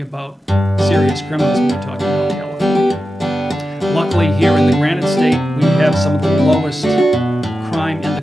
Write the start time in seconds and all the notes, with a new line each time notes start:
0.48 G2
0.78 D3 G3 B3 G4
0.93 B3 G4
1.09 D3
1.39 D3 G3 B3 G4
1.54 B3 G4
1.69 G2
1.99 D3 G3 B3 G4
2.30 D3
2.60 D3 G3 B3 G4
2.75 B3 G4
2.90 G2
3.20 D3 G3 B3 G4
3.50 D3
3.80 D3 G3 B3 G4
4.11 G2
4.41 D3 G3 B3 G4
4.56 B3 G4
4.72 D3
5.02 D3 G3 B3 G4
5.17 B3 G4
5.32 C3
5.61 E3 G3 C4 E4
5.93 G2
6.22 E3 G3 C4 E4
6.38 C4 E4
6.53 D3
6.83 D3 A3 D4 F#4
6.98 D4 F#4
7.13 B2
7.43 A2
7.73 G2
8.03 D3 G3 B3 G4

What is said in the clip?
about serious criminals when we're talking about California. Luckily, here in the Granite State, we have some of the lowest crime in the